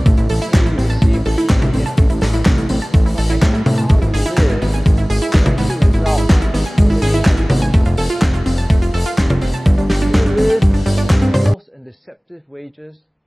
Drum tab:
HH |xxoxxxoxxxoxxxox|xxoxxxoxxooxxxox|xxoxxxoxxxoxxxox|xxoxxxoxxooxxxox|
CP |----x-------x---|----x-------x---|----x-------x---|----x-------x---|
SD |----o-------o---|--o-o-------o---|----o-------o---|----o-------o---|
T1 |-------------o--|----o---------o-|-------------o--|--------------o-|
T2 |----------------|----------------|----------------|----------------|
BD |o---o---o---o---|o---o---o---o---|o---o---o---o---|o---o---o---o---|

HH |xxoxxxoxxxoxxxox|xxoxxxoxxooxxxox|
CP |----x-------x---|----x-------x---|
SD |----o-------o---|--o-o-------o---|
T1 |-------------o--|--------------o-|
T2 |----------------|---------------o|
BD |o---o---o---o---|o---o---o---o---|